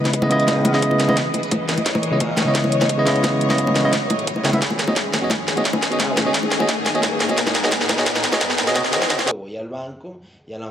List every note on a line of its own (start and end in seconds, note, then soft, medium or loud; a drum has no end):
0.00 1.59 B1 medium
0.00 0.20 C#3 medium
0.00 4.58 E3 medium
0.00 0.20 G#3 medium
0.00 0.20 B3 medium
0.00 0.21 E4 medium
0.00 1.83 B4 medium
0.00 0.21 D#5 medium
0.00 4.58 D#5 medium
0.00 riser medium
0.05 snare soft
0.05 closed hi-hat soft
0.05 high bongo medium
0.13 kick medium
0.13 closed hi-hat medium
0.22 0.28 C#3 medium
0.22 0.28 G#3 medium
0.22 0.29 B3 medium
0.22 0.29 E4 medium
0.22 0.29 D#5 medium
0.22 high bongo medium
0.29 0.71 C#3 medium
0.29 0.72 G#3 medium
0.29 0.72 B3 medium
0.29 0.72 E4 medium
0.29 0.73 D#5 loud
0.29 closed hi-hat medium
0.40 closed hi-hat soft
0.47 kick medium
0.47 snare medium
0.47 closed hi-hat medium
0.47 high bongo medium
0.65 closed hi-hat medium
0.65 high bongo medium
0.73 1.06 C#3 medium
0.73 1.06 G#3 medium
0.73 1.06 B3 medium
0.73 1.07 E4 medium
0.73 1.07 D#5 medium
0.73 snare soft
0.82 kick medium
0.82 closed hi-hat medium
0.91 high bongo medium
1.00 snare medium
1.00 closed hi-hat medium
1.08 1.17 C#3 medium
1.08 1.17 G#3 medium
1.08 1.17 B3 medium
1.08 1.17 E4 medium
1.08 1.17 D#5 medium
1.08 high bongo medium
1.17 kick medium
1.17 snare medium
1.17 closed hi-hat medium
1.34 closed hi-hat medium
1.34 high bongo medium
1.43 closed hi-hat soft
1.51 kick medium
1.51 closed hi-hat medium
1.51 high bongo medium
1.69 1.84 D#2 medium
1.69 snare medium
1.69 closed hi-hat medium
1.77 closed hi-hat soft
1.77 high bongo medium
1.86 2.65 C#2 loud
1.86 4.59 C#5 medium
1.86 kick medium
1.86 snare medium
1.86 closed hi-hat medium
1.95 high bongo medium
2.03 closed hi-hat medium
2.11 2.17 C#3 medium
2.11 2.17 G#3 medium
2.11 2.17 B3 medium
2.11 2.18 E4 medium
2.11 2.18 D#5 medium
2.20 kick loud
2.20 closed hi-hat medium
2.20 high bongo medium
2.37 snare medium
2.37 closed hi-hat medium
2.37 high bongo medium
2.45 2.95 C#3 medium
2.45 2.96 G#3 medium
2.45 2.96 B3 medium
2.45 2.97 E4 medium
2.45 2.97 D#5 medium
2.55 kick medium
2.55 snare medium
2.55 closed hi-hat medium
2.64 3.92 B1 medium
2.64 high bongo medium
2.72 closed hi-hat medium
2.81 snare medium
2.81 closed hi-hat soft
2.81 high bongo medium
2.89 kick loud
2.89 closed hi-hat medium
2.97 3.04 C#3 medium
2.97 3.04 G#3 medium
2.97 3.05 B3 medium
2.97 3.05 E4 medium
2.97 3.05 D#5 medium
3.05 3.47 C#3 medium
3.05 3.47 G#3 medium
3.05 3.48 B3 medium
3.05 3.48 E4 medium
3.05 3.49 D#5 loud
3.05 snare medium
3.05 closed hi-hat medium
3.05 high bongo medium
3.16 closed hi-hat soft
3.24 kick medium
3.24 snare medium
3.24 closed hi-hat medium
3.24 high bongo medium
3.41 closed hi-hat medium
3.49 3.82 C#3 medium
3.49 3.82 G#3 medium
3.49 3.82 B3 medium
3.49 3.83 E4 medium
3.49 3.83 D#5 medium
3.49 snare medium
3.49 high bongo medium
3.58 kick loud
3.58 closed hi-hat medium
3.67 high bongo medium
3.76 snare medium
3.76 closed hi-hat medium
3.84 3.92 C#3 medium
3.84 3.93 G#3 medium
3.84 3.93 B3 medium
3.84 3.93 E4 medium
3.84 3.93 D#5 loud
3.93 4.08 B1 medium
3.93 kick medium
3.93 snare medium
3.93 closed hi-hat medium
3.93 high bongo medium
4.10 4.60 B1 medium
4.10 closed hi-hat medium
4.10 high bongo medium
4.19 closed hi-hat soft
4.27 kick medium
4.27 closed hi-hat medium
4.36 high bongo medium
4.44 4.50 C#3 medium
4.44 4.50 G#3 medium
4.44 4.50 B3 medium
4.44 4.50 E4 medium
4.44 4.51 C#5 medium
4.44 snare medium
4.44 closed hi-hat medium
4.53 4.58 C#3 medium
4.53 4.59 G#3 medium
4.53 4.59 B3 medium
4.53 4.59 E4 medium
4.53 4.59 E5 medium
4.53 closed hi-hat soft
4.53 high bongo medium
4.62 5.41 B1 loud
4.62 9.31 D#3 medium
4.62 7.35 C#4 medium
4.62 9.31 G#4 medium
4.62 kick loud
4.62 snare medium
4.62 closed hi-hat medium
4.70 high bongo soft
4.79 snare medium
4.79 closed hi-hat medium
4.87 4.93 B3 medium
4.87 4.93 F#4 medium
4.87 4.93 G#4 medium
4.87 4.93 C#5 medium
4.87 4.94 D#5 medium
4.87 high bongo medium
4.96 kick medium
4.96 snare medium
4.96 closed hi-hat medium
5.13 snare medium
5.13 closed hi-hat medium
5.13 high bongo soft
5.21 5.29 B3 medium
5.21 5.29 F#4 medium
5.21 5.29 G#4 medium
5.21 5.30 C#5 medium
5.21 5.30 D#5 medium
5.30 kick loud
5.30 snare medium
5.30 closed hi-hat medium
5.30 high bongo medium
5.40 7.11 G#1 medium
5.48 snare medium
5.48 closed hi-hat medium
5.56 5.62 B3 medium
5.56 5.62 F#4 medium
5.56 5.62 G#4 medium
5.56 5.62 C#5 medium
5.56 5.63 D#5 medium
5.56 closed hi-hat soft
5.56 high bongo medium
5.65 kick loud
5.65 snare medium
5.65 closed hi-hat medium
5.73 high bongo medium
5.83 snare medium
5.83 closed hi-hat medium
5.90 5.98 B3 medium
5.90 5.98 F#4 medium
5.90 5.98 G#4 medium
5.90 5.99 C#5 medium
5.90 5.99 D#5 medium
5.90 closed hi-hat soft
5.99 kick medium
5.99 snare medium
5.99 closed hi-hat medium
5.99 high bongo soft
6.17 snare medium
6.17 closed hi-hat medium
6.17 high bongo medium
6.25 6.31 B3 medium
6.25 6.31 F#4 medium
6.25 6.31 G#4 medium
6.25 6.31 C#5 medium
6.25 6.32 D#5 medium
6.34 kick loud
6.34 snare medium
6.34 closed hi-hat medium
6.43 high bongo soft
6.51 snare medium
6.51 closed hi-hat medium
6.59 6.66 B3 medium
6.59 6.67 F#4 medium
6.59 6.67 G#4 medium
6.59 6.68 C#5 medium
6.59 6.68 D#5 medium
6.59 high bongo medium
6.69 kick medium
6.69 snare medium
6.69 closed hi-hat medium
6.86 snare medium
6.86 closed hi-hat medium
6.86 high bongo soft
6.94 7.00 B3 medium
6.94 7.00 F#4 medium
6.94 7.00 G#4 medium
6.94 7.00 C#5 medium
6.94 7.00 D#5 medium
6.94 closed hi-hat soft
7.03 kick loud
7.03 snare medium
7.03 closed hi-hat medium
7.03 high bongo medium
7.20 7.36 C#2 loud
7.20 snare medium
7.20 closed hi-hat medium
7.28 7.35 B3 medium
7.28 7.36 F#4 medium
7.28 7.36 G#4 medium
7.28 7.37 C#5 medium
7.28 7.37 D#5 medium
7.28 closed hi-hat soft
7.28 high bongo soft
7.37 8.17 B1 loud
7.37 9.31 D#4 medium
7.37 kick loud
7.37 snare medium
7.37 closed hi-hat loud
7.47 snare medium
7.47 high bongo medium
7.55 snare medium
7.55 closed hi-hat medium
7.63 7.69 B3 medium
7.63 7.69 F#4 medium
7.63 7.69 G#4 medium
7.63 7.69 C#5 medium
7.63 7.70 D#5 medium
7.63 snare medium
7.71 kick loud
7.71 snare medium
7.71 closed hi-hat medium
7.71 high bongo medium
7.81 snare medium
7.89 snare loud
7.89 closed hi-hat medium
7.89 high bongo medium
7.97 8.03 B3 medium
7.97 8.03 F#4 medium
7.97 8.04 G#4 medium
7.97 8.04 C#5 medium
7.97 8.04 D#5 medium
7.97 snare medium
8.06 kick medium
8.06 snare loud
8.06 closed hi-hat medium
8.15 snare medium
8.15 high bongo soft
8.24 snare loud
8.24 closed hi-hat medium
8.32 8.38 B3 medium
8.32 8.38 F#4 medium
8.32 8.38 G#4 medium
8.32 8.38 C#5 medium
8.32 8.38 D#5 medium
8.32 snare medium
8.32 closed hi-hat soft
8.32 high bongo medium
8.41 kick loud
8.41 snare medium
8.41 closed hi-hat medium
8.50 snare medium
8.58 snare loud
8.58 closed hi-hat medium
8.58 high bongo soft
8.66 8.72 B3 medium
8.66 8.72 F#4 medium
8.66 8.73 G#4 medium
8.66 8.73 C#5 medium
8.66 8.73 D#5 medium
8.66 snare medium
8.66 closed hi-hat soft
8.75 8.81 B3 medium
8.75 8.81 F#4 medium
8.75 8.81 G#4 medium
8.75 8.81 C#5 medium
8.75 8.82 D#5 medium
8.75 kick loud
8.75 snare loud
8.75 closed hi-hat loud
8.75 high bongo medium
8.85 snare medium
8.92 8.98 B3 medium
8.92 8.98 F#4 medium
8.92 8.98 G#4 medium
8.92 8.99 C#5 medium
8.92 8.99 D#5 medium
8.92 snare loud
8.92 closed hi-hat medium
9.02 snare medium
9.02 high bongo medium
9.09 9.15 B3 medium
9.09 9.15 F#4 medium
9.09 9.16 G#4 medium
9.09 9.16 C#5 medium
9.09 9.16 D#5 medium
9.09 kick loud
9.09 snare loud
9.09 closed hi-hat loud
9.19 snare medium
9.19 high bongo medium
9.26 9.31 B3 medium
9.26 9.31 F#4 medium
9.26 9.31 G#4 medium
9.26 9.31 C#5 medium
9.26 9.31 D#5 medium
9.26 snare loud
9.26 closed hi-hat medium